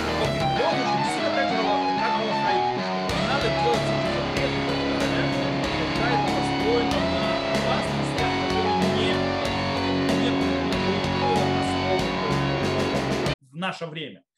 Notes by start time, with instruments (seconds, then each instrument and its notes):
Already playing: fingered electric bass D#1, distorted electric guitar D#2
0.09 lead electric guitar D5
0.24 fingered electric bass C#1, distorted electric guitar C#2, lead electric guitar E5, kick, open hi-hat
0.40 fingered electric bass C#1, distorted electric guitar C#2, lead electric guitar G5, kick
0.56 distorted electric guitar G#2, lead electric guitar G#5
0.71 distorted electric guitar C#2, lead electric guitar F#5
0.87 lead electric guitar G#5
0.98 lead electric guitar A5
1.04 distorted electric guitar D#2
1.08 lead electric guitar F#5
1.18 distorted electric guitar G#2, lead electric guitar E5
1.33 lead electric guitar F5
1.50 distorted electric guitar F#2, lead electric guitar F#5
1.66 lead electric guitar G#5
1.83 lead electric guitar G#5
1.97 distorted electric guitar C#2, lead electric guitar A5
2.15 lead electric guitar C#6
2.31 lead electric guitar A5
2.45 distorted electric guitar B2, lead electric guitar G#5
2.77 distorted electric guitar F#2
3.07 fingered electric bass C#1, distorted electric guitar C#2 G#2, kick, crash
3.12 distorted electric guitar C#3, lead electric guitar E5
3.41 fingered electric bass C#2, kick, crash
3.57 lead electric guitar G#5
3.73 fingered electric bass C#1, lead electric guitar E5, snare, crash
4.05 fingered electric bass C#1, lead electric guitar D5, crash
4.36 fingered electric bass C#1, distorted electric guitar C#2 G#2 C#3, lead electric guitar C#5, kick, crash
4.68 fingered electric bass C#1, lead electric guitar B4, crash
5.00 fingered electric bass C#1, lead electric guitar C#5, snare, crash
5.32 fingered electric bass B1, snare, crash
5.63 fingered electric bass C#1, distorted electric guitar C#2 G#2, lead electric guitar C#5, kick, crash
5.67 distorted electric guitar C#3
5.95 fingered electric bass C#1, kick, crash
6.11 lead electric guitar G#5
6.26 fingered electric bass C#1, lead electric guitar F#5, snare, crash
6.59 fingered electric bass C#1, crash
6.89 fingered electric bass E1, distorted electric guitar C#2 G#2, lead electric guitar E5, kick, crash
6.93 distorted electric guitar C#3
7.21 fingered electric bass G#1, crash
7.53 fingered electric bass C#1, snare, crash
7.85 fingered electric bass C#1, snare, crash
8.17 fingered electric bass F#1, distorted electric guitar F#2 C#3 F#3, lead electric guitar F#5, kick, crash
8.50 fingered electric bass F#2, kick, crash
8.66 lead electric guitar G#5
8.79 fingered electric bass F#1, lead electric guitar E5, snare, crash
9.10 fingered electric bass F#1, lead electric guitar D5, crash
9.43 fingered electric bass F#1, distorted electric guitar F#2 C#3, lead electric guitar C#5, kick, crash
9.48 distorted electric guitar F#3
9.75 fingered electric bass F#1, lead electric guitar B4, crash
10.08 fingered electric bass F#1, lead electric guitar C#5, snare, crash
10.40 fingered electric bass E2, snare, crash
10.71 fingered electric bass F#1, distorted electric guitar F#2 C#3 F#3, lead electric guitar C#5, kick, crash
11.04 fingered electric bass F#1, kick, crash
11.22 lead electric guitar G#5
11.34 fingered electric bass F#1, lead electric guitar F#5, snare, crash
11.65 fingered electric bass F#1, crash
11.98 fingered electric bass A1, distorted electric guitar F#2 C#3 F#3, lead electric guitar C#5, kick, snare
12.29 fingered electric bass C#2, snare
12.60 fingered electric bass F#1, snare
12.78 snare
12.93 fingered electric bass C2, snare
13.11 snare
13.25 fingered electric bass C#1, distorted electric guitar C#2 G#2 C#3, lead electric guitar E5, kick, splash, crash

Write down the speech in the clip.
окей, в любом случае, действительно так, так Галаха есть, что не надо делать все эти запреты и так далее, когда это построено на опасностях, которые не, нет у них никакой э, основы в, в наше время.